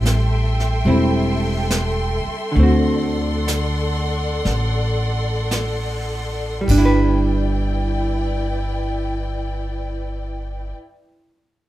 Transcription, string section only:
0.00 6.65 A4 medium
0.00 2.53 E5 medium
0.00 2.53 G5 medium
0.00 6.65 C6 medium
2.57 6.64 D5 medium
2.57 6.64 F#5 medium
6.66 10.70 E4 medium
6.66 10.71 B4 medium
6.66 10.70 D5 medium
6.66 10.70 G5 medium

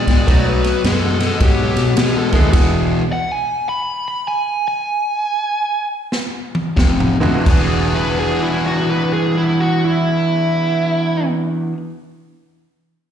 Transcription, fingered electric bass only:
0.07 0.24 G#2 medium
0.27 0.75 B1 medium
0.84 1.31 F#2 medium
1.40 1.71 G#2 medium
1.76 1.94 B2 medium
1.97 2.27 B2 medium
2.33 2.50 D#2 medium
2.53 2.94 E1 loud
6.77 7.14 F1 medium
7.21 7.42 D2 medium
7.47 11.70 E1 medium

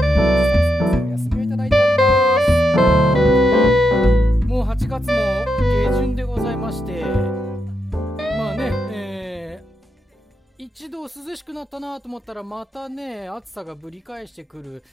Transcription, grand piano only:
0.16 0.39 F#3 medium
0.16 0.39 B3 medium
0.16 0.40 E4 medium
0.16 0.40 A4 medium
0.80 0.91 F#3 medium
0.80 0.92 B3 medium
0.80 0.92 E4 medium
0.80 0.92 A4 medium
2.74 3.10 B2 medium
2.74 3.10 F#3 medium
2.74 3.11 E4 medium
2.74 3.11 A4 medium
3.13 3.62 G3 medium
3.13 3.63 C4 medium
3.13 3.63 F#4 medium
3.13 3.63 B4 medium
3.52 3.64 A3 medium
3.52 3.64 D4 medium
3.52 3.64 G4 medium
3.52 3.64 C5 medium
3.91 4.02 G3 medium
3.91 4.03 C4 medium
3.91 4.03 F#4 medium
3.91 4.03 B4 medium
5.84 5.96 G3 medium
5.84 5.96 C4 medium
5.84 5.97 F#4 medium
5.84 5.97 B4 medium
6.37 6.96 E3 medium
6.37 6.97 A3 medium
6.37 6.97 D4 soft
6.37 6.97 G4 medium
7.01 7.51 G3 medium
7.01 7.51 C4 medium
7.01 7.51 F#4 medium
7.01 7.52 B4 medium
7.93 8.53 A3 medium
7.93 8.52 D4 medium
7.93 8.53 G4 medium
7.93 8.53 C5 medium
8.57 9.07 G3 medium
8.57 9.07 C4 medium
8.57 9.07 F#4 medium
8.57 9.08 B4 medium
9.47 10.07 G3 soft
9.47 10.08 C4 soft
9.47 10.08 F#4 medium
9.47 10.08 B4 medium
10.12 10.62 A3 medium
10.12 10.62 D4 medium
10.12 10.63 G4 medium
10.12 10.63 C5 medium

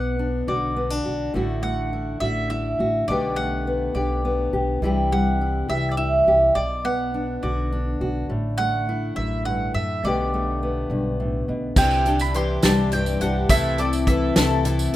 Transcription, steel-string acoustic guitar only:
0.00 0.47 B2 medium
0.00 0.75 B3 medium
0.19 0.76 D4 medium
0.48 1.33 D3 medium
0.48 1.04 F#4 medium
0.76 0.90 B3 medium
0.90 1.34 D4 soft
1.05 1.31 F#4 medium
1.34 2.21 A2 medium
1.34 2.20 D3 medium
1.34 1.63 A3 medium
1.34 1.92 E4 medium
1.34 2.20 F#4 medium
1.63 3.05 A3 medium
1.93 2.50 E4 soft
2.21 3.08 D3 medium
2.21 2.79 F#4 medium
2.51 3.05 E4 medium
2.80 3.05 F#4 medium
3.08 3.95 B2 medium
3.08 3.94 D3 medium
3.08 3.37 A3 medium
3.08 3.66 B3 medium
3.08 3.96 G4 medium
3.38 4.79 A3 medium
3.67 4.24 B3 medium
3.95 4.82 D3 medium
3.95 4.52 G4 medium
4.25 4.82 B3 medium
4.53 4.79 G4 medium
4.82 5.69 C3 medium
4.82 5.67 E3 medium
4.82 5.11 G3 medium
4.82 5.40 E4 medium
4.82 5.69 G4 medium
5.12 6.57 G3 medium
5.41 5.97 E4 soft
5.69 6.52 E3 medium
5.69 6.27 G4 medium
5.98 6.53 E4 medium
6.28 6.53 G4 medium
6.55 7.42 B2 medium
6.84 8.26 B3 medium
7.14 7.72 D4 medium
7.43 10.03 D3 medium
7.43 8.00 F#4 medium
7.72 8.88 D4 medium
8.01 8.26 F#4 medium
8.30 9.74 A2 medium
8.59 10.00 A3 medium
8.89 10.00 E4 medium
9.17 9.46 F#2 medium
9.46 9.75 G2 medium
9.75 10.03 A2 medium
10.04 11.19 B2 medium
10.04 12.34 D3 medium
10.04 10.33 A3 medium
10.04 10.61 B3 medium
10.04 11.75 G4 medium
10.34 11.74 A3 medium
10.63 11.77 B3 medium
10.91 11.19 G2 medium
11.20 11.48 A2 medium
11.49 11.76 B2 medium
11.77 12.34 C3 medium
12.07 13.47 D4 medium
12.35 14.08 E3 medium
12.64 13.50 G3 medium
12.93 13.47 G2 medium
13.23 14.93 E4 medium
13.51 14.08 C3 medium
13.80 14.96 C4 medium
14.08 14.96 E3 medium
14.36 14.96 A3 medium
14.65 14.96 C3 medium

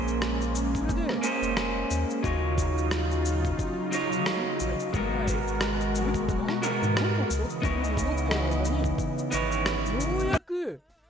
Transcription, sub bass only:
0.00 0.91 A#1 loud
0.90 1.04 F1 loud
1.42 1.85 F1 medium
1.91 2.05 D#2 loud
2.24 3.53 D#2 loud
4.61 4.75 A#1 medium
4.94 6.30 G#1 loud
6.29 6.43 D#1 loud
6.82 7.24 G#2 medium
7.30 7.45 C#2 loud
7.64 8.93 C#2 loud
9.33 10.28 G#1 medium
10.34 10.38 A#1 medium

